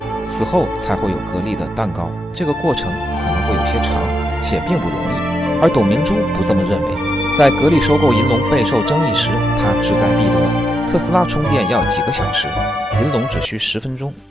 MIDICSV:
0, 0, Header, 1, 6, 480
1, 0, Start_track
1, 0, Key_signature, -1, "minor"
1, 0, Tempo, 778210
1, 8, Time_signature, 3, 2, 24, 8
1, 3368, Tempo, 750939
1, 6248, Tempo, 739827
1, 8168, Tempo, 809717
1, 8480, End_track
2, 0, Start_track
2, 0, Title_t, "Violin section"
2, 0, Program_c, 0, 48
2, 9, Note_on_c, 0, 81, 37
2, 1337, Note_off_c, 0, 81, 0
2, 1464, Note_on_c, 0, 81, 74
2, 1918, Note_off_c, 0, 81, 0
2, 1947, Note_on_c, 0, 79, 73
2, 2421, Note_off_c, 0, 79, 0
2, 2423, Note_on_c, 0, 77, 68
2, 2895, Note_off_c, 0, 77, 0
2, 2898, Note_on_c, 0, 76, 73
2, 3370, Note_on_c, 0, 74, 64
2, 3371, Note_off_c, 0, 76, 0
2, 4091, Note_off_c, 0, 74, 0
2, 4331, Note_on_c, 0, 86, 82
2, 4785, Note_off_c, 0, 86, 0
2, 4814, Note_on_c, 0, 84, 79
2, 5283, Note_on_c, 0, 82, 78
2, 5290, Note_off_c, 0, 84, 0
2, 5765, Note_on_c, 0, 81, 74
2, 5767, Note_off_c, 0, 82, 0
2, 6237, Note_off_c, 0, 81, 0
2, 6256, Note_on_c, 0, 79, 68
2, 6967, Note_off_c, 0, 79, 0
2, 7213, Note_on_c, 0, 80, 78
2, 7662, Note_off_c, 0, 80, 0
2, 7680, Note_on_c, 0, 78, 73
2, 8166, Note_off_c, 0, 78, 0
2, 8177, Note_on_c, 0, 76, 69
2, 8480, Note_off_c, 0, 76, 0
2, 8480, End_track
3, 0, Start_track
3, 0, Title_t, "Viola section"
3, 0, Program_c, 1, 48
3, 2, Note_on_c, 1, 61, 36
3, 2, Note_on_c, 1, 69, 40
3, 1333, Note_off_c, 1, 61, 0
3, 1333, Note_off_c, 1, 69, 0
3, 1939, Note_on_c, 1, 74, 61
3, 2393, Note_off_c, 1, 74, 0
3, 2410, Note_on_c, 1, 69, 50
3, 2643, Note_on_c, 1, 70, 49
3, 2652, Note_off_c, 1, 69, 0
3, 2881, Note_off_c, 1, 70, 0
3, 2885, Note_on_c, 1, 72, 50
3, 3125, Note_on_c, 1, 74, 53
3, 3126, Note_off_c, 1, 72, 0
3, 3365, Note_off_c, 1, 74, 0
3, 3365, Note_on_c, 1, 72, 70
3, 4324, Note_on_c, 1, 70, 53
3, 4327, Note_off_c, 1, 72, 0
3, 4562, Note_off_c, 1, 70, 0
3, 4577, Note_on_c, 1, 69, 57
3, 4812, Note_on_c, 1, 70, 60
3, 4813, Note_off_c, 1, 69, 0
3, 5044, Note_off_c, 1, 70, 0
3, 5051, Note_on_c, 1, 72, 60
3, 5288, Note_on_c, 1, 74, 55
3, 5289, Note_off_c, 1, 72, 0
3, 5529, Note_off_c, 1, 74, 0
3, 5542, Note_on_c, 1, 76, 61
3, 5776, Note_off_c, 1, 76, 0
3, 5778, Note_on_c, 1, 74, 59
3, 6009, Note_off_c, 1, 74, 0
3, 6019, Note_on_c, 1, 72, 64
3, 6729, Note_off_c, 1, 72, 0
3, 6741, Note_on_c, 1, 70, 52
3, 6972, Note_off_c, 1, 70, 0
3, 6974, Note_on_c, 1, 74, 57
3, 7204, Note_off_c, 1, 74, 0
3, 7206, Note_on_c, 1, 73, 57
3, 7445, Note_on_c, 1, 71, 54
3, 7446, Note_off_c, 1, 73, 0
3, 7683, Note_off_c, 1, 71, 0
3, 7690, Note_on_c, 1, 74, 62
3, 8167, Note_on_c, 1, 73, 54
3, 8170, Note_off_c, 1, 74, 0
3, 8400, Note_on_c, 1, 71, 52
3, 8406, Note_off_c, 1, 73, 0
3, 8480, Note_off_c, 1, 71, 0
3, 8480, End_track
4, 0, Start_track
4, 0, Title_t, "Violin section"
4, 0, Program_c, 2, 48
4, 0, Note_on_c, 2, 69, 59
4, 956, Note_off_c, 2, 69, 0
4, 1449, Note_on_c, 2, 65, 53
4, 1450, Note_on_c, 2, 69, 52
4, 2862, Note_off_c, 2, 65, 0
4, 2888, Note_on_c, 2, 62, 52
4, 4298, Note_off_c, 2, 69, 0
4, 4329, Note_on_c, 2, 70, 61
4, 5741, Note_off_c, 2, 62, 0
4, 5744, Note_off_c, 2, 70, 0
4, 5766, Note_on_c, 2, 74, 66
4, 5767, Note_on_c, 2, 62, 64
4, 7176, Note_off_c, 2, 62, 0
4, 7176, Note_off_c, 2, 74, 0
4, 7203, Note_on_c, 2, 64, 52
4, 7207, Note_on_c, 2, 74, 55
4, 7255, Note_off_c, 2, 64, 0
4, 7259, Note_off_c, 2, 74, 0
4, 7453, Note_on_c, 2, 64, 47
4, 7455, Note_on_c, 2, 74, 43
4, 7505, Note_off_c, 2, 64, 0
4, 7507, Note_off_c, 2, 74, 0
4, 7682, Note_on_c, 2, 74, 46
4, 7683, Note_on_c, 2, 64, 44
4, 7733, Note_off_c, 2, 74, 0
4, 7735, Note_off_c, 2, 64, 0
4, 7931, Note_on_c, 2, 64, 47
4, 7934, Note_on_c, 2, 74, 46
4, 7982, Note_off_c, 2, 64, 0
4, 7986, Note_off_c, 2, 74, 0
4, 8159, Note_on_c, 2, 74, 48
4, 8163, Note_on_c, 2, 64, 45
4, 8207, Note_off_c, 2, 74, 0
4, 8211, Note_off_c, 2, 64, 0
4, 8407, Note_on_c, 2, 74, 42
4, 8408, Note_on_c, 2, 64, 44
4, 8455, Note_off_c, 2, 74, 0
4, 8456, Note_off_c, 2, 64, 0
4, 8480, End_track
5, 0, Start_track
5, 0, Title_t, "Cello section"
5, 0, Program_c, 3, 48
5, 7, Note_on_c, 3, 45, 42
5, 1311, Note_off_c, 3, 45, 0
5, 1457, Note_on_c, 3, 38, 54
5, 2867, Note_off_c, 3, 38, 0
5, 2888, Note_on_c, 3, 41, 55
5, 4301, Note_off_c, 3, 41, 0
5, 4332, Note_on_c, 3, 43, 55
5, 5771, Note_off_c, 3, 43, 0
5, 5774, Note_on_c, 3, 46, 62
5, 7180, Note_off_c, 3, 46, 0
5, 7211, Note_on_c, 3, 44, 59
5, 7263, Note_off_c, 3, 44, 0
5, 7450, Note_on_c, 3, 44, 54
5, 7501, Note_off_c, 3, 44, 0
5, 7684, Note_on_c, 3, 44, 54
5, 7736, Note_off_c, 3, 44, 0
5, 7925, Note_on_c, 3, 44, 48
5, 7977, Note_off_c, 3, 44, 0
5, 8169, Note_on_c, 3, 44, 49
5, 8217, Note_off_c, 3, 44, 0
5, 8405, Note_on_c, 3, 44, 47
5, 8453, Note_off_c, 3, 44, 0
5, 8480, End_track
6, 0, Start_track
6, 0, Title_t, "Double bass section"
6, 0, Program_c, 4, 48
6, 8, Note_on_c, 4, 33, 46
6, 1311, Note_off_c, 4, 33, 0
6, 1456, Note_on_c, 4, 38, 60
6, 2866, Note_off_c, 4, 38, 0
6, 2894, Note_on_c, 4, 29, 57
6, 4304, Note_off_c, 4, 29, 0
6, 4328, Note_on_c, 4, 31, 62
6, 5767, Note_on_c, 4, 34, 66
6, 5769, Note_off_c, 4, 31, 0
6, 7177, Note_off_c, 4, 34, 0
6, 7206, Note_on_c, 4, 32, 61
6, 7257, Note_off_c, 4, 32, 0
6, 7450, Note_on_c, 4, 32, 53
6, 7502, Note_off_c, 4, 32, 0
6, 7683, Note_on_c, 4, 32, 54
6, 7735, Note_off_c, 4, 32, 0
6, 7932, Note_on_c, 4, 32, 52
6, 7983, Note_off_c, 4, 32, 0
6, 8172, Note_on_c, 4, 32, 53
6, 8219, Note_off_c, 4, 32, 0
6, 8407, Note_on_c, 4, 32, 51
6, 8454, Note_off_c, 4, 32, 0
6, 8480, End_track
0, 0, End_of_file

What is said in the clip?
此后才会有格力的蛋糕。这个过程可能会有些长，且并不容易。而董明珠不这么认为。在格力收购银龙备受争议时，他志在必得。特斯拉充电要几个小时，银龙只需十分钟。